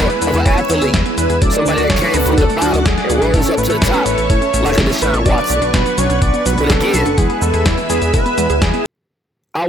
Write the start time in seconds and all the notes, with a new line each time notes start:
Already playing: G#3 B3 E4 B4 E5 G#5 E6
0.10 B3, closed hi-hat, cabasa
0.22 E2 G#3 B3 E4 B4, closed hi-hat, cabasa
0.34 E2 G#4, closed hi-hat, cabasa
0.45 E1 G#3 C#5, kick, closed hi-hat, cabasa
0.58 B3, closed hi-hat, cabasa
0.70 E2 G#3 B3 E4 B4, closed hi-hat, cabasa
0.82 D2 G#4, closed hi-hat, cabasa
0.94 E2 G#3, kick, snare, closed hi-hat, cabasa
1.06 B3, closed hi-hat
1.18 E2 E4 B4, closed hi-hat, cabasa
1.30 E2 G#4, closed hi-hat, cabasa
1.42 D1 F#3 A3 D4 A4 D5 F#5 D6, kick, closed hi-hat, cabasa
1.54 A3, closed hi-hat
1.66 D2 D4, cabasa
1.78 D2 F#4, closed hi-hat, cabasa
1.90 D2 F#3 C#5, kick, snare, closed hi-hat, cabasa
2.02 A3, closed hi-hat, cabasa
2.14 D2 F#3 A3 D4 A4 B4, closed hi-hat, cabasa
2.26 D2 F#4, closed hi-hat, cabasa
2.38 D2 F#3 A4, kick, closed hi-hat, cabasa
2.50 A3, closed hi-hat, cabasa
2.62 D2 F#3 A3 D4 F#4, closed hi-hat, cabasa
2.74 D2 A3, closed hi-hat, cabasa
2.86 D2 G#4 D5, kick, snare, closed hi-hat, cabasa
2.98 D5, snare, closed hi-hat
3.10 D2 F#3, closed hi-hat, cabasa
3.22 A1 D4, closed hi-hat, cabasa
3.34 A1 A3 C#4 E4 A4 C#5 E5 C#6, kick, closed hi-hat, cabasa
3.46 C#4, closed hi-hat
3.58 A1 A3 B4, cabasa
3.70 A1 A4, closed hi-hat, cabasa
3.82 A1 A3, kick, snare, closed hi-hat, cabasa
3.94 C#4, closed hi-hat, cabasa
4.06 A1 A3 C#4 E4 C#5, closed hi-hat, cabasa
4.18 A1 A4, closed hi-hat, cabasa
4.30 A2 A3 C#5, kick, closed hi-hat, cabasa
4.42 C#4, closed hi-hat, cabasa
4.54 A1 A3 C#4 E4 C#5, closed hi-hat, cabasa
4.66 E1 A4, closed hi-hat, cabasa
4.78 A1 A3, kick, snare, closed hi-hat, cabasa
4.90 C#4, closed hi-hat
5.02 A1 A3 B4, closed hi-hat, cabasa
5.14 A1 A4, closed hi-hat, cabasa
5.26 B1 F#3 B3 D4 B4 D5 F#5, kick, closed hi-hat, cabasa
5.38 B3, closed hi-hat
5.50 B1 F#3, cabasa
5.62 B1 D4, closed hi-hat, cabasa
5.74 B1 F#3 B4, kick, snare, closed hi-hat, cabasa
5.86 B3, closed hi-hat, cabasa
5.98 B1 F#3 C#4 D4 B4 C#5, closed hi-hat, cabasa
6.10 B1 D4, closed hi-hat, cabasa
6.22 B1 F#3 D5, kick, closed hi-hat, cabasa
6.34 B3, closed hi-hat, cabasa
6.46 B1 F#3 C#4 D4 B4, closed hi-hat, cabasa
6.58 B1 D4, closed hi-hat, cabasa
6.70 B1 F#3 A4, kick, snare, closed hi-hat, cabasa
6.82 B3, closed hi-hat
6.94 B1 F#3, closed hi-hat, cabasa
7.06 F#1 D4, closed hi-hat, cabasa
7.18 E2 G#3 B3 E4 G#4 B4 E5 G#5 E6, kick, closed hi-hat, cabasa
7.30 B3, closed hi-hat
7.42 E2 G#3 A4, cabasa
7.54 E2 G#4, closed hi-hat, cabasa
7.66 E2 G#3 E4, kick, snare, closed hi-hat, cabasa
7.78 B3, closed hi-hat, cabasa
7.89 E2 G#3 B3 E4 G#4 B4, closed hi-hat, cabasa
8.02 E2 G#4, closed hi-hat, cabasa
8.13 E1 G#3 B4, kick, closed hi-hat, cabasa
8.26 B3, closed hi-hat, cabasa
8.38 E2 G#3 B3 E4 B4, closed hi-hat, cabasa
8.50 D2 G#4, closed hi-hat, cabasa
8.62 E2 G#3 G#4, kick, snare, closed hi-hat, cabasa
8.74 B3, closed hi-hat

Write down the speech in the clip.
a of an athlete, somebody that came from the bottom and rose up to the top, like a Deshaun Watson. But again, I